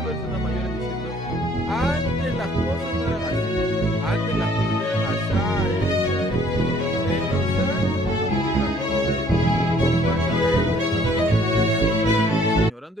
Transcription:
Already playing: D#2 D#3 D#4 G4 A#4 D#5
0.00 A#3 G4 D#5
0.09 B2
0.14 D#4
0.18 F#4
0.23 B1 F#4 B4
0.27 B2 A3 D#4 B4 F#5
0.52 F#4 A4 D#5
0.77 B1 B2 D#4 B4 F#5
1.04 F#4 A4 G#5
1.29 E1 E2 E3 B3 E4 G#4
1.41 E2 B3
1.54 E1 E2 E4
1.67 E2 B4
1.79 E1 E2 E4 C#5
1.92 E2 E5
2.05 E1 E2 B4 B5
2.18 E2 C#5 E5
2.29 E1 E2 B3 E4 G#4 B4 B5
2.42 E2 E5
2.55 E1 E2 B4
2.69 E2 E4
2.80 B3 E4 C#5
2.93 E2 E4
3.05 E1 E2 B3 B4
3.18 E2 E4 D#5
3.30 A1 A2 C#4 E4 F#4 C#5
3.43 A2 E3
3.56 A1 A2 A3
3.69 A2 E4
3.81 A1 A2 E4 C#5
3.94 A2 A4
4.06 A1 A2 B4 D#5 E5
4.18 A2 C#6
4.30 A1 A2 C#4 E4 A4 E5
4.44 A2 A4
4.56 A1 A2 C#5
4.70 A2 E4
4.81 A3 C#4 E4 C#5
4.94 A2 E3
5.06 A1 A2 A3
5.20 A2 E3
5.30 F#1 F#2 C#4 F#4 A#4
5.44 F#2 C#3
5.56 F#1 F#2 A#3 E4
5.69 F#2 F#4
5.80 F#1 F#2 F#4 C#5 D#5
5.95 F#2 A#4
6.06 F#1 F#2 C#5 F#5
6.19 F#2 D#5 C#6
6.31 E1 E2 B3 G#4 B4
6.45 E2 B2
6.56 E1 E2 G#3 F#4
6.68 E2
6.72 G#4
6.80 E4 C#5 E5
6.93 E2 G#4
7.06 E1 E2 B4 G#5
7.19 E2 D#5 E6
7.31 F#1 F#2 A3 C#4 F#4 C#5
7.44 F#2 C#3
7.56 F#1 F#2 A3
7.69 F#2 F#4
7.79 F#1 F#2 D#4 C#5
7.93 F#2 A4
8.05 F#1 F#2 C#4 A4 F#5
8.17 F#2 C#6
8.30 C#2 C#3 G#3 E4 G#4
8.42 C#2 C#4
8.54 C#2 G#3 D#4
8.67 C#2 E4
8.79 G#3 E4 C#5
8.91 C#2 G#4
9.04 C#2 F#4 E5
9.16 C#2 C#6
9.29 E1 E2 E3 G#3 E4 G#4
9.42 E2 G#3
9.54 E1 E2 E4
9.68 E2 B4
9.78 E1 E2 E4 G#4 C#5
9.92 E2 E5
10.04 E1 E2 B4 B5
10.17 E2 C#5 G#5
10.29 E1 E2 G#3 E4 G#4 B4 B5
10.43 E2 E5
10.54 E1 E2 D#4 G#4
10.67 E2 B4
10.78 E4 C#5
10.92 E2 G#3
11.04 E1 E2 E4 B4
11.17 E2 G#3 D#5
11.28 A1 A2 A3 E4 F#4 C#5
11.41 A2 E3
11.53 A1 A2 A3
11.66 A2 E4
11.78 A1 A2 E4
11.91 A2 A4
12.04 A1 A2 B4 E5
12.17 A2 C#6
12.29 A1 A2 A3 C#4 E4 A4 E5
12.43 A2 A4
12.55 A1 A2 F#4 C#5
12.67 A2

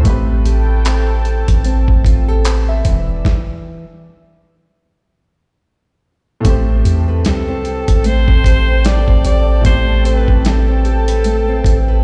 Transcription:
Already playing: F4 E5
0.01 A2 A3
0.05 A1 A3 B3 G4 A4 B4 G5 A5, kick, closed hi-hat
0.10 C4 B4
0.45 A1 G4, closed hi-hat
0.85 C4, clap, closed hi-hat
1.25 B4, closed hi-hat
1.48 A1, kick, closed hi-hat
1.64 C4, closed hi-hat
1.88 A1, kick
2.05 A1 F4, kick, closed hi-hat
2.28 G4 A4
2.45 B4 C5, clap, closed hi-hat
2.69 E5
2.85 E1 E3 D5 E6, kick, closed hi-hat
3.25 kick, snare
6.41 A2 A3
6.45 A1 A3 C4 G4 A4 G5 A5, kick, closed hi-hat
6.50 C5
6.68 C4
6.85 E2 G4, closed hi-hat
7.08 B4
7.25 C2 G4 A4, snare, closed hi-hat
7.48 C4
7.65 G4, closed hi-hat
7.88 A1, kick, closed hi-hat
8.04 A3 C5, closed hi-hat
8.28 A1 C4, kick
8.44 A1 G4, kick, closed hi-hat
8.68 B4
8.85 G4 D5, snare, closed hi-hat
9.08 A1 C4, kick
9.25 A1 G4 D5, closed hi-hat
9.61 A2 A3
9.65 A1 A3 C4 G4 C5, kick, closed hi-hat
9.70 D5
9.88 C4
10.05 G4 B4, closed hi-hat
10.28 A1 B4, kick
10.45 G4 A4, snare, closed hi-hat
10.68 C4
10.85 G4, closed hi-hat
11.08 B4, closed hi-hat
11.24 A3, closed hi-hat
11.48 C4
11.64 A1 G4, kick, closed hi-hat
11.88 B4

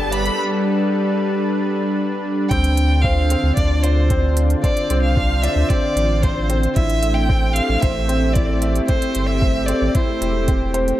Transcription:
Already playing: G1 G3 B3 D4 A4 B4 D5 A5
0.12 D5 B5, closed hi-hat
0.26 closed hi-hat
2.49 D2 D3 C4 G5, kick, closed hi-hat
2.61 F4, closed hi-hat
2.74 C5, closed hi-hat
3.01 C5 F5, kick
3.30 C4, closed hi-hat
3.43 D2
3.56 D2 D4 D5, kick, closed hi-hat
3.82 C5 D5, closed hi-hat
4.10 C4, kick, closed hi-hat
4.37 closed hi-hat
4.50 closed hi-hat
4.62 C5 D5, kick, closed hi-hat
4.77 closed hi-hat
4.90 C2 C4, closed hi-hat
5.02 F5
5.17 D4, kick
5.42 D5 E5, closed hi-hat
5.56 D2
5.69 C4 D5, kick, closed hi-hat
5.96 A1, closed hi-hat
6.22 C5, kick, closed hi-hat
6.50 C4, closed hi-hat
6.63 closed hi-hat
6.74 A1 A3 E4 E5, kick, closed hi-hat
6.86 C4, closed hi-hat
7.02 E5, closed hi-hat
7.14 G5
7.21 G4
7.29 C4, kick
7.53 F5, closed hi-hat
7.69 A1
7.80 A1 C5 E5, kick, closed hi-hat
8.09 C4, closed hi-hat
8.33 E4 D5, kick, closed hi-hat
8.62 E5, closed hi-hat
8.75 closed hi-hat
8.86 C4 C5, kick, closed hi-hat
9.02 closed hi-hat
9.15 G1, closed hi-hat
9.27 E5
9.42 C5, kick
9.66 C4 D5, closed hi-hat
9.82 A1
9.95 E4 C5, kick, closed hi-hat
10.21 E1 E4, closed hi-hat
10.48 C4, kick, closed hi-hat
10.74 C5, closed hi-hat
10.88 closed hi-hat

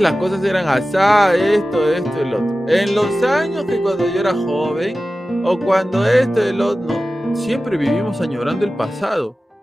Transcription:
Already playing: D3 C4
0.10 D2 D4
0.75 D4
1.08 D3
1.40 E4
1.73 F4
2.05 C3 C4
2.38 A#3
2.70 A3
2.86 C4
3.01 F3 G4
3.34 C4
3.68 G4
3.99 C3 F4
4.32 A#3
4.65 C4
4.95 F3
5.28 A#3
5.61 D4
5.92 A#2
6.25 A#3
6.57 A#3
6.89 D3 E4
7.23 A#3
7.54 C4
7.86 A#2 D4
8.19 A#3
8.51 C4
8.83 D3

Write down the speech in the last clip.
las cosas eran así, esto, esto, el otro. En los años que cuando yo era joven, o cuando esto, el otro, no, siempre vivimos añorando el pasado.